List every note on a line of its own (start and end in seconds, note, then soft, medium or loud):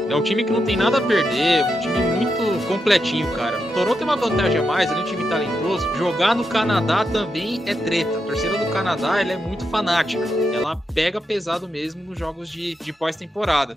0.00 0.66 A4 medium
0.06 0.47 F#3 medium
0.06 0.48 A3 medium
0.06 0.49 C#4 medium
0.06 0.50 F#4 medium
0.48 0.63 F#3 medium
0.48 0.65 A3 medium
0.48 0.66 C#4 medium
0.48 0.66 F#4 medium
0.64 0.77 F#3 medium
0.64 0.78 A3 medium
0.64 0.79 C#4 medium
0.64 0.79 F#4 medium
0.64 0.78 A4 medium
0.64 0.80 A4 medium
0.77 1.01 B2 medium
0.77 1.01 F#3 medium
0.77 1.01 A3 loud
0.77 1.01 B3 medium
0.77 0.99 D4 medium
0.77 0.97 B4 loud
0.77 0.96 B4 medium
0.95 1.08 D5 medium
1.00 1.24 A3 soft
1.00 1.23 B3 soft
1.00 1.24 D4 medium
1.09 1.27 D5 loud
1.09 1.26 D5 medium
1.23 1.64 F#3 medium
1.23 1.66 A3 medium
1.23 1.66 B3 medium
1.23 1.67 D4 medium
1.23 1.37 E5 loud
1.23 1.37 E5 medium
1.38 1.65 F#5 medium
1.38 1.70 F#5 loud
1.65 1.80 F#3 medium
1.65 1.83 A3 medium
1.65 1.81 B3 medium
1.65 1.83 D4 medium
1.65 1.83 E5 medium
1.65 1.84 E5 loud
1.81 1.94 F#3 medium
1.81 1.94 A3 medium
1.81 1.95 B3 medium
1.81 1.96 D4 medium
1.81 1.95 D5 medium
1.81 1.99 D5 loud
1.94 2.18 E2 medium
1.94 2.18 B2 medium
1.94 2.18 E3 medium
1.94 2.18 A3 medium
1.94 2.17 B3 medium
1.94 2.16 E4 medium
1.94 2.10 E5 medium
1.94 2.17 E5 loud
2.11 2.23 F#5 medium
2.11 2.28 F#5 medium
2.17 2.39 E3 soft
2.17 2.40 A3 soft
2.17 2.41 B3 medium
2.17 2.41 E4 medium
2.24 2.51 E5 medium
2.24 2.55 E5 medium
2.40 2.52 E3 medium
2.40 2.53 A3 medium
2.40 2.53 B3 medium
2.40 2.54 E4 medium
2.53 2.81 E3 medium
2.53 2.82 G#3 medium
2.53 2.83 B3 medium
2.53 2.84 E4 medium
2.53 2.69 C#5 medium
2.53 2.73 C#5 loud
2.69 2.80 B4 medium
2.69 2.84 B4 medium
2.81 2.97 E3 medium
2.81 2.99 G#3 medium
2.81 3.00 B3 medium
2.81 2.96 B4 medium
2.85 3.01 E4 medium
2.85 3.11 B4 medium
2.97 3.09 E3 medium
2.97 3.11 G#3 medium
2.97 3.09 C#5 medium
3.01 3.11 B3 medium
3.01 3.12 E4 medium
3.09 3.34 E3 medium
3.09 3.35 G#3 medium
3.09 3.35 B3 medium
3.09 3.33 E4 medium
3.09 3.26 B4 medium
3.14 3.33 B4 loud
3.27 3.40 C#5 medium
3.32 3.58 E4 medium
3.32 3.46 C#5 medium
3.36 3.57 G#3 soft
3.36 3.58 B3 soft
3.40 3.56 D5 medium
3.45 3.62 D5 medium
3.56 3.96 E3 medium
3.56 3.98 G#3 medium
3.56 3.98 B3 medium
3.56 3.68 C#5 medium
3.60 4.00 E4 medium
3.60 3.71 C#5 loud
3.69 3.85 B4 medium
3.69 3.90 B4 loud
3.86 3.98 A4 medium
3.86 4.02 A4 medium
3.98 4.14 E3 medium
3.98 4.14 G#3 medium
3.98 4.16 B3 medium
3.98 4.17 E4 medium
3.98 4.16 B4 medium
3.98 4.18 B4 medium
4.15 4.28 E3 medium
4.15 4.29 G#3 medium
4.15 4.29 B3 medium
4.15 4.30 E4 medium
4.15 4.28 C#5 medium
4.15 4.32 C#5 medium
4.28 4.52 D2 medium
4.28 4.52 A2 medium
4.28 4.52 D3 medium
4.28 4.53 A3 medium
4.28 4.51 D4 medium
4.28 4.50 F#4 medium
4.28 4.45 D5 medium
4.28 4.47 D5 medium
4.45 4.57 E5 medium
4.45 4.59 E5 medium
4.51 4.73 D3 soft
4.51 4.74 A3 medium
4.51 4.75 D4 soft
4.51 4.75 F#4 soft
4.58 4.75 F#5 medium
4.58 4.74 F#5 medium
4.74 5.14 D3 medium
4.74 5.15 A3 medium
4.74 5.16 D4 medium
4.74 5.17 F#4 medium
4.74 4.90 F#5 loud
4.74 4.89 F#5 medium
4.89 5.04 D5 medium
5.04 5.19 C#5 medium
5.04 5.17 C#5 medium
5.15 5.31 D3 medium
5.15 5.32 A3 medium
5.15 5.33 D4 medium
5.15 5.34 F#4 medium
5.15 5.36 D5 medium
5.15 5.45 D5 medium
5.32 5.44 D3 medium
5.32 5.45 A3 medium
5.32 5.46 D4 medium
5.32 5.46 F#4 medium
5.32 5.45 F#5 medium
5.44 5.68 E3 medium
5.44 5.69 G#3 medium
5.44 5.67 B3 medium
5.44 5.66 E4 loud
5.44 5.61 B4 medium
5.44 5.62 B4 medium
5.63 5.79 C#5 medium
5.63 5.75 C#5 medium
5.67 5.90 G#3 soft
5.67 5.91 B3 medium
5.67 5.91 E4 medium
5.76 5.91 D5 medium
5.76 5.96 D5 medium
5.90 6.31 E3 medium
5.90 6.32 G#3 medium
5.90 6.33 B3 medium
5.90 6.35 E4 medium
5.90 6.05 C#5 medium
5.94 6.06 C#5 medium
6.05 6.21 B4 loud
6.05 6.19 B4 medium
6.21 6.32 B4 medium
6.21 6.35 B4 medium
6.32 6.47 E3 medium
6.32 6.49 G#3 medium
6.32 6.50 B3 medium
6.32 6.51 E4 medium
6.32 6.49 C#5 medium
6.32 6.53 C#5 medium
6.48 6.60 E3 medium
6.48 6.61 G#3 medium
6.48 6.61 B3 medium
6.48 6.62 E4 medium
6.48 6.62 B4 medium
6.48 6.64 B4 medium
6.61 6.85 A2 medium
6.61 6.85 E3 medium
6.61 6.85 B3 medium
6.61 6.85 C#4 medium
6.61 6.83 E4 loud
6.61 7.51 A4 medium
6.61 7.47 A4 medium
6.84 7.07 B3 soft
6.84 7.08 C#4 medium
6.84 7.08 E4 medium
7.07 7.49 E3 medium
7.07 7.49 B3 medium
7.07 7.50 C#4 medium
7.07 7.52 E4 medium
7.49 7.64 E3 medium
7.49 7.65 B3 medium
7.49 7.67 C#4 medium
7.49 7.67 E4 medium
7.65 7.76 E3 medium
7.65 7.78 B3 medium
7.65 7.79 C#4 medium
7.65 7.80 E4 medium
7.77 8.02 E3 medium
7.77 8.02 A3 medium
7.77 8.02 C#4 medium
7.77 8.00 E4 medium
7.83 8.00 A4 medium
7.98 8.15 E4 soft
7.98 8.11 B4 medium
8.03 8.18 A3 soft
8.03 8.16 C#4 soft
8.10 8.26 C#5 medium
8.16 8.36 A3 soft
8.16 8.38 C#4 soft
8.16 8.38 E4 soft
8.26 8.39 C#5 loud
8.37 8.61 E3 medium
8.37 8.60 A3 medium
8.37 8.60 C#4 medium
8.37 8.59 E4 medium
8.37 8.56 D5 loud
8.54 8.69 E5 medium
8.60 8.85 A2 medium
8.60 8.81 E3 medium
8.60 8.82 A3 medium
8.60 8.83 C#4 medium
8.60 8.84 E4 medium
8.67 8.86 C#5 medium
8.82 8.93 E3 medium
8.82 8.96 A3 medium
8.82 8.97 C#4 medium
8.82 8.97 E4 medium
8.82 8.96 A4 medium
8.94 9.18 E3 medium
8.94 9.20 G#3 medium
8.94 9.19 B3 medium
8.94 9.51 G#4 medium
8.98 9.17 E4 medium
9.18 9.35 G#3 soft
9.18 9.34 B3 soft
9.18 9.32 E4 medium
9.33 9.55 G#3 soft
9.33 9.56 B3 soft
9.33 9.54 E4 medium
9.55 9.78 E3 medium
9.55 9.78 G#3 medium
9.55 9.78 B3 medium
9.55 9.76 E4 medium
9.78 9.99 E3 medium
9.78 10.01 G#3 medium
9.78 10.01 B3 medium
9.78 10.01 E4 medium
10.00 10.11 E3 medium
10.00 10.12 G#3 medium
10.00 10.14 B3 medium
10.00 10.14 E4 medium
10.11 10.35 D3 medium
10.11 10.36 A3 medium
10.11 10.36 D4 medium
10.11 10.34 F#4 medium
10.11 10.32 A4 medium
10.30 10.38 C#5 medium
10.35 10.52 D3 soft
10.35 10.52 A3 medium
10.35 10.51 D4 soft
10.35 10.50 F#4 medium
10.35 10.44 E5 medium
10.42 10.61 D5 loud
10.51 10.64 D3 soft
10.51 10.64 A3 soft
10.51 10.64 D4 soft
10.51 10.64 F#4 medium
10.60 10.64 E5 loud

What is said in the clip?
É um time que não tem nada a perder, um time muito completinho, cara. Toronto tem uma vantagem a mais, ali é um time talentoso. Jogar no Canadá também é treta. A torcida do Canadá, ela é muito fanática. Ela pega pesado mesmo nos jogos de, de pós-temporada.